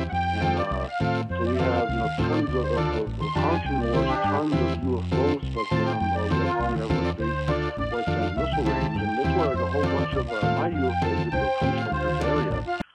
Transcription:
0.09 F2 F#5, long guiro
0.13 G5
0.41 C4 F4 A4, high conga, short guiro
0.57 D5, short guiro
0.71 C2, long guiro
0.84 E5
0.88 F5
1.00 A2 C4 F4 A4 F5, high conga, short guiro
1.15 short guiro
1.29 F2 C5, long guiro
1.46 D5
1.55 C4 E5, short guiro
1.59 F4 A4 F5, high conga
1.75 short guiro
1.89 C2, long guiro
2.04 high conga
2.18 A2 C4 F4 A4 C5, high conga, low conga, short guiro
2.33 D5, short guiro
2.47 D2 D5, long guiro
2.63 C5
2.76 D4 F4 A4 D5, high conga, short guiro
2.93 short guiro
3.06 A1, long guiro
3.21 C6, high conga
3.35 F2 D4 F4 G4 A5, high conga, short guiro
3.50 G#5, short guiro
3.64 C2 G5, long guiro
3.81 D5
3.93 C4 E4 G4 C5, high conga, short guiro
4.08 D4 G4, short guiro
4.24 G2, long guiro
4.52 E2 C4 E4 G4, high conga, low conga, short guiro
4.68 short guiro
4.83 F2, long guiro
5.12 C4 F4 A4, high conga, short guiro
5.27 short guiro
5.42 C2, long guiro
5.56 C6
5.71 A2 C4 F4 C5 A5, high conga, short guiro
5.86 G5, short guiro
6.00 F2 G5, long guiro
6.15 D5
6.30 C4 F4 A4 C5, high conga, short guiro
6.45 F4, short guiro
6.59 C2, long guiro
6.75 high conga
6.89 E2 C4 F4 A4, high conga, low conga, short guiro
7.04 D5, short guiro
7.18 D2 C5, high conga, long guiro
7.48 D4 F4 A4 D5, high conga, short guiro
7.62 short guiro
7.76 A1 D5, high conga, low conga, long guiro
7.92 F5
8.06 F2 D4 F4 A4, high conga, short guiro
8.20 F5, short guiro
8.36 C2 E5, high conga, low conga, long guiro
8.52 G5, high conga
8.65 C4 E4 G4 A5, high conga, short guiro
8.80 high conga, short guiro
8.88 A5
8.94 G2 G5, high conga, low conga, long guiro
9.24 E2 C4 E4 G4, high conga, low conga, short guiro
9.39 E5, short guiro
9.53 F2 C5, high conga, long guiro
9.69 C5
9.82 C4 F4 A4 D5, high conga, short guiro
9.97 D5, high conga, short guiro
10.11 C2, high conga, low conga, long guiro
10.15 D5
10.29 F5
10.41 A2 C4 F4 A4, high conga, short guiro
10.56 G5, short guiro
10.72 F2 F5, high conga, low conga, long guiro
10.89 G5
11.02 C4 F4 A4 A5, high conga, short guiro
11.17 high conga, short guiro
11.32 C2 C5 G5, high conga, low conga, long guiro
11.61 A2 C4 F4 G4, high conga, low conga, short guiro
11.78 F4 F5, short guiro
11.92 D2 F4 C5, high conga, long guiro
12.08 high conga
12.20 D4 F4 A4 D5, high conga, short guiro
12.36 high conga, short guiro
12.50 A1 D4 D5, high conga, low conga, long guiro
12.67 F4 F5

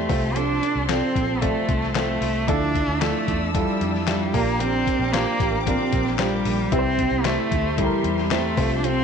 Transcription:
Already playing: C3 A3 C4 E4 G4 C5 D5 C6
0.08 C2 C3 C4 F4 A4 C5 A5, kick, open hi-hat
0.34 C3 F3 C4 D4 F4 A4, closed hi-hat
0.63 C4 F4, closed hi-hat
0.75 C2
0.88 F3 C4 F4 A4 D5, snare, clap, closed hi-hat
1.14 A#1 C4 F4 A4, kick, closed hi-hat
1.41 C3 F3 A3 C4 F4 A4 D5, kick, closed hi-hat
1.67 C2 C4 F4 A4, kick, closed hi-hat
1.83 snare
1.94 F3 A3 C4 F4 A4 C5, snare, clap, closed hi-hat
2.20 C2 C4 F4 A4, open hi-hat
2.47 D2 D3 F3 D4 E4 F4 A4 D5 E6, kick, closed hi-hat
2.73 D4 E4 A4, kick, closed hi-hat
2.88 D2
3.00 F3 A3 D4 E4 F4 A4, snare, clap, closed hi-hat
3.27 E2 D4 E4 A4, kick, closed hi-hat
3.54 D3 F3 G3 D4 E4 F4 A4, kick, closed hi-hat
3.80 F2 D4 E4 A4, closed hi-hat
3.94 snare
4.07 F3 G3 D4 E4 F4 G4 A4, snare, clap, closed hi-hat
4.33 A#1 A#2 F3 A#3 D4 F4 G4 A#4 G5 D6, kick, open hi-hat
4.59 A#2 D3 F3 A#3 C4 D4 G4, closed hi-hat
4.86 F3 A#3 D4 G4, kick, closed hi-hat
4.99 A#1
5.12 F3 A#3 D4 F4 G4 C5, snare, clap, closed hi-hat
5.39 A1 F3 A#3 D4 G4, kick, closed hi-hat
5.66 A#2 D3 F3 A#3 C4 D4 F4 G4 A#4, kick, closed hi-hat
5.92 A#1 F3 A#3 D4 G4, kick, closed hi-hat
6.06 snare
6.18 F3 G3 A#3 D4 F4 G4 C5, snare, clap, closed hi-hat
6.45 A#1 F3 A#3 D4 G4, open hi-hat
6.71 C2 C3 G3 C4 E4 G4 B4 E5 C6, kick, closed hi-hat
6.79 C5
6.98 C4 E4 G4, kick, closed hi-hat
7.11 C2
7.24 G3 A3 C4 E4 G4 C5, snare, clap, closed hi-hat
7.51 D2 C4 E4 G4, kick, closed hi-hat
7.77 C3 E3 G3 C4 E4 G4 A4, kick, closed hi-hat
7.84 A#4
8.03 E2 C4 E4 G4, closed hi-hat
8.18 snare
8.30 G3 A3 C4 E4 G4 C5, snare, clap, closed hi-hat
8.56 C2 C3 F3 C4 F4 A4 C5 F5, kick, open hi-hat
8.78 D4
8.83 C3 F3 C4 F4 A4, closed hi-hat

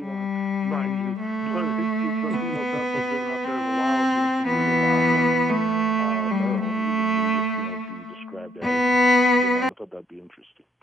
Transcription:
0.00 G3
1.20 A3
2.34 B3
3.44 C4
4.46 E3 B3
5.50 A3
6.31 G3
6.58 A3
8.63 B3
9.63 C4

